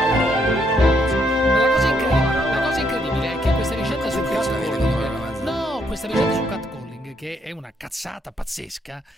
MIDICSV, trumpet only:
0, 0, Header, 1, 2, 480
1, 0, Start_track
1, 0, Key_signature, 0, "minor"
1, 0, Tempo, 664452
1, 565, Time_signature, 4, 2, 24, 8
1, 6384, End_track
2, 0, Start_track
2, 0, Title_t, "Trumpet"
2, 0, Program_c, 0, 56
2, 0, Note_on_c, 0, 81, 113
2, 89, Note_on_c, 0, 77, 87
2, 100, Note_off_c, 0, 81, 0
2, 254, Note_on_c, 0, 79, 69
2, 265, Note_off_c, 0, 77, 0
2, 411, Note_on_c, 0, 81, 79
2, 422, Note_off_c, 0, 79, 0
2, 565, Note_on_c, 0, 72, 91
2, 576, Note_off_c, 0, 81, 0
2, 1527, Note_on_c, 0, 79, 79
2, 1537, Note_off_c, 0, 72, 0
2, 2009, Note_on_c, 0, 76, 63
2, 2020, Note_off_c, 0, 79, 0
2, 2168, Note_off_c, 0, 76, 0
2, 2175, Note_on_c, 0, 72, 48
2, 2328, Note_off_c, 0, 72, 0
2, 2337, Note_on_c, 0, 71, 50
2, 2491, Note_off_c, 0, 71, 0
2, 2496, Note_on_c, 0, 72, 56
2, 4164, Note_off_c, 0, 72, 0
2, 4434, Note_on_c, 0, 69, 61
2, 4641, Note_off_c, 0, 69, 0
2, 6384, End_track
0, 0, End_of_file